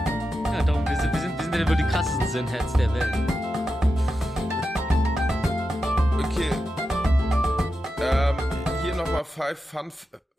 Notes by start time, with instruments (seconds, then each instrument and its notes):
0.06 upright bass A#1, nylon-string guitar A#2 F3 A3 D4, cavaquinho A4 D5 F5 A#5, mandolin A#5, pandeiro, tamborim, shaker, surdo
0.20 cavaquinho D5 F5 A#5, pandeiro, shaker
0.32 nylon-string guitar F3 A3 D4, muted cavaquinho stroke, pandeiro, shaker
0.45 upright bass A#2, cavaquinho D5 F5 A#5, pandeiro, tamborim, shaker, surdo
0.59 nylon-string guitar F2, upright bass F2, pandeiro, tamborim, shaker, surdo
0.74 nylon-string guitar F3 A3 D4, cavaquinho D5 F5 A#5, pandeiro, shaker
0.85 cavaquinho A4 D5 F5 A#5, mandolin G5, pandeiro, tamborim, surdo
0.98 upright bass A#1, nylon-string guitar A#3 E4 G4, cavaquinho D5 F5 A#5, pandeiro, tamborim, shaker, surdo
1.13 upright bass C2, nylon-string guitar C3, cavaquinho E4 A#4 C5 E5, mandolin E5, pandeiro, shaker, surdo
1.27 cavaquinho A#4 C5 E5, pandeiro, shaker
1.39 nylon-string guitar A#3 E4 G4, pandeiro, tamborim
1.52 upright bass G2, cavaquinho A#4 C5 E5, pandeiro, tamborim, shaker, surdo
1.66 upright bass G2, nylon-string guitar G2, cavaquinho E4 A#4 C5 E5, mandolin G5, pandeiro, tamborim, shaker, surdo
1.81 nylon-string guitar A#3 E4 G4, cavaquinho A#4 C5 E5, pandeiro, shaker
1.93 mandolin A5, pandeiro, tamborim, shaker, surdo
2.06 upright bass G2, cavaquinho A#4 C5 E5, pandeiro, shaker
2.20 upright bass C2, nylon-string guitar C3 A#3 E4 G4, cavaquinho E4 A#4 C5 E5, mandolin A#5, pandeiro, tamborim, shaker, surdo
2.34 cavaquinho A#4 C5 E5, pandeiro, shaker
2.47 nylon-string guitar A#3 E4 G4, muted cavaquinho stroke, pandeiro, shaker
2.59 upright bass C3, cavaquinho A#4 C5 E5, pandeiro, tamborim, shaker, surdo
2.75 upright bass G2, nylon-string guitar G2, pandeiro, tamborim, shaker, surdo
2.88 nylon-string guitar A#3 E4 G4, cavaquinho A#4 C5 E5, pandeiro, shaker
3.01 cavaquinho E4 A#4 C5 E5, mandolin G5, pandeiro, tamborim, shaker, surdo
3.13 upright bass C2, nylon-string guitar A3 E4 G4, cavaquinho A#4 C5 E5, pandeiro, tamborim, shaker, surdo
3.28 upright bass F2, nylon-string guitar F3, cavaquinho F4 A4 C5 E5, mandolin F5, pandeiro, shaker, surdo
3.42 cavaquinho A4 C5 E5, pandeiro, shaker
3.54 nylon-string guitar A3 E4 G4, pandeiro, tamborim, shaker
3.67 upright bass C2, cavaquinho A4 C5 E5, pandeiro, tamborim, shaker, surdo
3.82 upright bass C2, nylon-string guitar C3 A3 E4 G4, cavaquinho F4 A4 C5 E5, pandeiro, tamborim, shaker, surdo
3.96 cavaquinho A4 C5 E5, pandeiro, shaker
4.08 pandeiro, tamborim, surdo
4.21 upright bass C2, cavaquinho A4 C5 E5, pandeiro, shaker
4.36 upright bass F2, nylon-string guitar F3 A3 E4 G4, cavaquinho F4 A4 C5 E5, pandeiro, tamborim, shaker, surdo
4.50 cavaquinho A4 C5 E5, mandolin A5, pandeiro, shaker
4.62 mandolin G5, muted cavaquinho stroke, pandeiro, shaker
4.75 upright bass F3, cavaquinho A4 C5 E5, mandolin A#5, pandeiro, tamborim, shaker, surdo
4.90 upright bass C2, nylon-string guitar C3 A3 E4 G4, mandolin A5, pandeiro, tamborim, shaker, surdo
5.04 cavaquinho A4 C5 E5, mandolin A#5, pandeiro, shaker
5.16 cavaquinho F4 A4 C5 E5, mandolin G5, pandeiro, tamborim, surdo
5.29 upright bass F2, nylon-string guitar A3 E4 G4, cavaquinho A4 C5 E5, mandolin E5, pandeiro, tamborim, shaker, surdo
5.44 upright bass F2, nylon-string guitar F3 A3 E4 G4, cavaquinho F4 A4 C5 E5, mandolin F5, pandeiro, shaker, surdo
5.58 cavaquinho A4 C5 E5, pandeiro, shaker
5.70 nylon-string guitar A3 E4 G4, pandeiro, tamborim, shaker
5.83 upright bass C2, cavaquinho A4 C5 E5, mandolin D5, pandeiro, tamborim, shaker, surdo
5.97 upright bass C2, nylon-string guitar C3, cavaquinho F4 A4 C5 E5, mandolin C5, pandeiro, tamborim, shaker, surdo
6.11 nylon-string guitar A3 E4 G4, cavaquinho A4 C5 E5, pandeiro, shaker
6.24 pandeiro, tamborim, shaker, surdo
6.36 upright bass C2, cavaquinho A4 C5 E5, pandeiro, shaker
6.51 upright bass F2, nylon-string guitar F3 A3 E4 G4, cavaquinho F4 A4 C5 E5, pandeiro, tamborim, shaker, surdo
6.65 cavaquinho A4 C5 E5, pandeiro, shaker
6.77 nylon-string guitar A3 E4 G4, mandolin F5, muted cavaquinho stroke, pandeiro, shaker
6.90 upright bass F3, cavaquinho A4 C5 E5, mandolin D5, pandeiro, tamborim, shaker, surdo
7.05 upright bass C2, nylon-string guitar C3, mandolin E5, pandeiro, tamborim, shaker, surdo
7.19 nylon-string guitar A3 E4 G4, cavaquinho A4 C5 E5, pandeiro, shaker
7.31 cavaquinho F4 A4 C5 E5, mandolin D5, pandeiro, tamborim, shaker
7.43 upright bass F2, nylon-string guitar C4 E4 A4, cavaquinho A4 C5 E5, pandeiro, tamborim, shaker, surdo
7.58 upright bass F2, nylon-string guitar F3, cavaquinho F4 A4 C5 E5, mandolin E5, pandeiro, tamborim, shaker, surdo
7.72 cavaquinho A4 C5 E5, pandeiro, shaker
7.84 mandolin E5, muted cavaquinho stroke, pandeiro, tamborim, shaker
7.97 nylon-string guitar C4 E4 A4, cavaquinho A4 C5 E5, pandeiro, shaker, surdo
8.12 upright bass C2, nylon-string guitar C3, cavaquinho F4 A4 C5 E5, pandeiro, tamborim, shaker, surdo
8.25 cavaquinho A4 C5 E5, pandeiro, shaker
8.38 nylon-string guitar C4 E4 A4, mandolin F5, pandeiro, tamborim
8.50 upright bass C2, cavaquinho A4 C5 E5, pandeiro, shaker, surdo
8.66 upright bass C2, nylon-string guitar F3 C4 E4 A4, cavaquinho F4 A4 C5 E5, mandolin E5, pandeiro, tamborim, shaker, surdo
8.80 cavaquinho A4 C5 E5, pandeiro, shaker
8.92 muted cavaquinho stroke, pandeiro, shaker, surdo
9.05 upright bass C2, nylon-string guitar C4 E4 A4, cavaquinho A4 C5 E5, mandolin E5, pandeiro, shaker, surdo